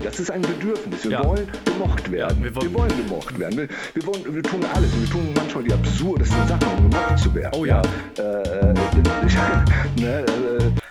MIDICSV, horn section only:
0, 0, Header, 1, 2, 480
1, 0, Start_track
1, 0, Tempo, 616016
1, 1787, Time_signature, 4, 2, 24, 8
1, 8411, End_track
2, 0, Start_track
2, 0, Title_t, "Horn section"
2, 0, Program_c, 0, 61
2, 4916, Note_on_c, 0, 63, 74
2, 4919, Note_on_c, 0, 52, 76
2, 4922, Note_on_c, 0, 58, 73
2, 4922, Note_on_c, 0, 70, 80
2, 4999, Note_off_c, 0, 63, 0
2, 5001, Note_off_c, 0, 52, 0
2, 5003, Note_off_c, 0, 58, 0
2, 5003, Note_off_c, 0, 70, 0
2, 5150, Note_on_c, 0, 52, 77
2, 5153, Note_on_c, 0, 63, 72
2, 5154, Note_on_c, 0, 58, 79
2, 5154, Note_on_c, 0, 70, 86
2, 5235, Note_off_c, 0, 52, 0
2, 5237, Note_off_c, 0, 63, 0
2, 5238, Note_off_c, 0, 58, 0
2, 5238, Note_off_c, 0, 70, 0
2, 5396, Note_on_c, 0, 52, 87
2, 5396, Note_on_c, 0, 58, 94
2, 5396, Note_on_c, 0, 70, 103
2, 5398, Note_on_c, 0, 63, 92
2, 5546, Note_off_c, 0, 52, 0
2, 5546, Note_off_c, 0, 58, 0
2, 5546, Note_off_c, 0, 70, 0
2, 5548, Note_off_c, 0, 63, 0
2, 6825, Note_on_c, 0, 52, 76
2, 6825, Note_on_c, 0, 63, 78
2, 6828, Note_on_c, 0, 58, 79
2, 6828, Note_on_c, 0, 70, 86
2, 6911, Note_off_c, 0, 52, 0
2, 6911, Note_off_c, 0, 63, 0
2, 6913, Note_off_c, 0, 58, 0
2, 6913, Note_off_c, 0, 70, 0
2, 7063, Note_on_c, 0, 58, 82
2, 7063, Note_on_c, 0, 70, 90
2, 7066, Note_on_c, 0, 52, 72
2, 7066, Note_on_c, 0, 63, 79
2, 7149, Note_off_c, 0, 58, 0
2, 7149, Note_off_c, 0, 70, 0
2, 7151, Note_off_c, 0, 52, 0
2, 7151, Note_off_c, 0, 63, 0
2, 7297, Note_on_c, 0, 58, 98
2, 7297, Note_on_c, 0, 70, 106
2, 7300, Note_on_c, 0, 63, 100
2, 7301, Note_on_c, 0, 52, 101
2, 7453, Note_off_c, 0, 58, 0
2, 7453, Note_off_c, 0, 70, 0
2, 7454, Note_off_c, 0, 63, 0
2, 7455, Note_off_c, 0, 52, 0
2, 8411, End_track
0, 0, End_of_file